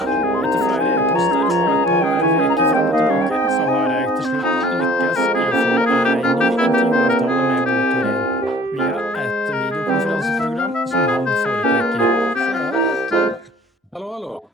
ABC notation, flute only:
X:1
M:3/4
L:1/16
Q:1/4=166
K:Ab
V:1 name="Flute"
a3 c' b4 a4 | b3 c' b4 a2 g2 | a3 b a2 g2 f3 g | g4 a6 z2 |
[K:Fm] a2 a2 a2 a2 a2 a2 | g2 g2 g2 g2 g2 g2 | g4 g4 a4 | a4 a4 g2 z2 |
a2 z8 z2 | g2 z8 z2 | a2 z6 a2 z2 | a2 z6 b2 z2 |
c2 z8 z2 |]